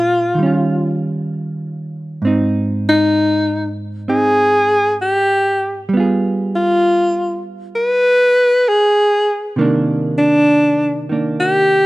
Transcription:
0.00 0.38 A#2 soft
0.00 0.38 G#3 soft
0.00 0.39 C#4 soft
0.00 0.40 F4 soft
0.00 1.00 F4 loud
0.35 2.21 D#3 soft
0.35 2.23 G3 soft
0.43 2.25 C#4 soft
0.43 2.26 F4 soft
2.22 5.91 G#2 soft
2.22 4.07 C4 medium
2.27 4.08 D#4 medium
2.89 3.75 D#4 medium
4.08 5.92 C4 soft
4.08 5.92 D#4 soft
4.08 4.97 G#4 medium
5.02 5.88 G4 medium
5.89 9.55 G3 soft
5.94 9.57 B3 soft
5.94 9.59 F4 soft
6.00 9.60 G#4 soft
6.56 7.41 F4 medium
7.76 8.70 B4 loud
8.69 9.58 G#4 medium
9.56 11.85 C3 soft
9.56 11.08 D#3 medium
9.56 11.10 A#3 medium
9.61 11.11 D4 medium
10.18 11.05 D4 medium
11.09 11.85 D#3 soft
11.09 11.85 A#3 soft
11.09 11.85 D4 soft
11.40 11.85 G4 loud

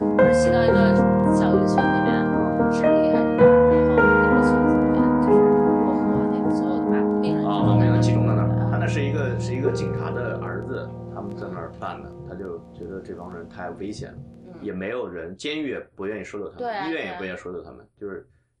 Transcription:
0.00 0.17 D#2 soft
0.00 0.24 D#3 soft
0.00 0.24 G#3 soft
0.00 0.24 B3 soft
0.00 0.24 D#4 soft
0.00 0.21 G#4 medium
0.19 3.36 D#2 soft
0.19 0.69 C5 medium
0.45 0.86 A#2 soft
0.68 1.13 G3 soft
0.68 1.78 A#4 medium
0.98 1.41 A#3 soft
1.26 1.69 D#4 soft
1.53 1.96 G4 soft
1.78 2.22 D#4 soft
1.78 2.84 G5 medium
2.07 2.48 A#3 soft
2.33 2.75 D#4 soft
2.59 3.01 A#3 soft
2.84 3.29 D#4 soft
2.84 3.39 D#5 medium
3.13 3.41 A#3 soft
3.38 7.60 D#2 medium
3.38 3.98 B4 medium
3.71 4.19 D#3 soft
3.98 4.50 G#3 soft
3.98 5.30 A#4 medium
4.31 4.83 B3 soft
4.64 5.17 D#4 soft
4.97 5.52 B3 soft
5.28 5.89 G#3 soft
5.28 7.63 G#4 medium
5.67 6.29 D#3 soft
6.04 6.70 G#3 soft
6.44 7.12 D#3 soft
6.86 7.49 G#3 soft
7.26 7.63 D#3 soft
7.59 11.72 D#1 soft
7.59 11.72 A#1 soft
7.59 11.69 D#4 soft
9.65 13.75 G4 soft
9.65 13.77 A#4 soft

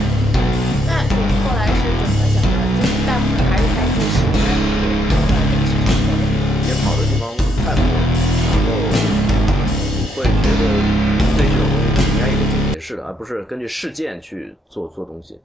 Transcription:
0.00 0.32 C#1 medium
0.00 0.27 C#2 medium
0.00 0.27 G#2 medium
0.34 0.70 B1 loud
0.34 0.71 B2 medium
0.34 0.72 F#3 loud
0.34 0.72 B3 loud
0.34 kick loud
0.53 open hi-hat medium
0.72 1.08 C#1 medium
0.72 1.03 C#2 medium
0.72 1.03 G#2 medium
1.10 1.46 G1 medium
1.10 1.47 G2 medium
1.10 1.48 D3 medium
1.10 1.48 G3 loud
1.10 kick loud
1.29 kick medium
1.29 open hi-hat soft
1.48 1.67 C#1 medium
1.48 1.66 C#2 medium
1.48 1.67 G#2 medium
1.67 2.03 E1 medium
1.67 2.04 E2 medium
1.67 2.05 B2 medium
1.67 2.05 E3 loud
1.67 kick loud
2.05 2.42 C#1 medium
2.05 2.36 C#2 medium
2.05 2.37 G#2 medium
2.05 open hi-hat medium
2.43 2.79 B1 medium
2.43 2.80 B2 medium
2.43 2.80 F#3 loud
2.43 2.81 B3 loud
2.43 kick medium
2.81 3.35 C#1 medium
2.81 3.37 C#2 loud
2.81 3.37 G#2 loud
2.81 3.38 C#3 loud
2.81 snare loud
2.81 open hi-hat medium
3.38 3.57 E1 loud
3.38 3.57 E2 medium
3.38 3.57 B2 loud
3.38 kick medium
3.58 3.76 C#1 medium
3.58 3.76 C#2 medium
3.58 3.76 G#2 loud
3.58 kick loud
3.58 open hi-hat medium
3.76 3.95 E1 loud
3.76 3.95 E2 medium
3.76 3.95 B2 loud
3.95 4.14 G#1 medium
3.95 4.14 G#2 loud
3.95 4.14 D#3 loud
3.95 snare medium
4.14 4.33 F#1 loud
4.14 4.32 F#2 medium
4.14 4.33 C#3 medium
4.14 floor tom medium
4.33 5.06 C#1 medium
4.33 5.09 C#2 medium
4.33 5.09 G#2 medium
4.33 5.09 C#3 medium
4.33 kick loud
4.33 crash loud
5.10 5.28 D1 loud
5.10 5.28 D2 loud
5.10 5.28 A2 medium
5.10 kick loud
5.10 open hi-hat medium
5.28 6.78 C#1 medium
5.28 6.80 C#2 loud
5.28 6.80 G#2 loud
5.28 6.80 C#3 loud
5.28 kick loud
5.32 snare soft
5.86 kick loud
5.86 snare loud
5.86 open hi-hat medium
6.63 open hi-hat medium
6.81 7.17 C#1 medium
6.81 7.12 C#2 medium
6.81 7.12 G#2 medium
7.39 kick loud
7.39 open hi-hat medium
7.57 7.75 C#1 medium
7.57 7.76 C#2 medium
7.57 7.76 G#2 medium
7.76 8.49 E1 medium
7.76 8.52 E2 medium
7.76 8.52 B2 loud
7.76 8.52 E3 loud
7.76 kick loud
8.15 open hi-hat medium
8.36 snare soft
8.53 8.89 G#1 loud
8.53 8.90 G#2 loud
8.53 8.90 D#3 loud
8.53 8.90 G#3 loud
8.53 kick medium
8.90 9.08 A1 medium
8.90 9.09 A2 loud
8.90 9.09 E3 loud
8.90 snare loud
8.90 open hi-hat medium
9.10 9.28 C#1 medium
9.10 9.29 C#2 medium
9.10 9.28 G#2 medium
9.29 9.47 G#1 loud
9.29 9.47 G#2 medium
9.29 9.47 D#3 loud
9.29 kick loud
9.48 9.66 F#1 loud
9.48 9.66 F#2 loud
9.48 9.67 C#3 loud
9.48 kick loud
9.67 10.03 C#1 medium
9.67 9.98 C#2 medium
9.67 9.98 G#2 medium
9.67 open hi-hat medium
10.24 10.42 G#1 loud
10.24 10.42 G#2 medium
10.24 10.42 D#3 medium
10.24 kick loud
10.43 11.16 C#1 loud
10.43 11.18 C#2 medium
10.43 11.19 G#2 medium
10.43 11.19 C#3 loud
10.43 kick loud
10.43 crash medium
11.20 11.38 D1 loud
11.20 11.38 D2 loud
11.20 11.38 A2 loud
11.20 kick loud
11.20 open hi-hat medium
11.39 12.74 C#1 loud
11.39 12.74 C#2 medium
11.39 12.74 G#2 medium
11.39 12.74 C#3 loud
11.39 kick loud
11.96 kick loud
11.96 snare loud
11.96 open hi-hat medium

